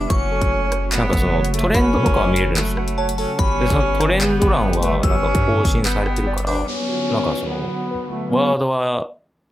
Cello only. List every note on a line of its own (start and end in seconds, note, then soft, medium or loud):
0.10 0.88 C#4 loud
0.92 1.50 B3 medium
1.54 1.71 A3 loud
1.75 2.53 C#4 loud
2.57 3.15 A3 medium
3.18 3.35 C#4 medium
3.39 4.17 C#4 loud
4.21 4.79 B3 medium
4.83 5.00 A3 medium
5.03 5.81 C#4 loud
5.85 6.43 B3 medium
6.47 6.64 D4 medium
6.68 7.46 C#4 loud
7.50 8.08 B3 medium
8.11 8.28 A3 medium
8.32 8.54 C#4 loud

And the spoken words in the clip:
なんかそのトレンドとかは見れるんですよ。で、そのトレンド欄はなんか更新されてるから、なんかその、ワードは、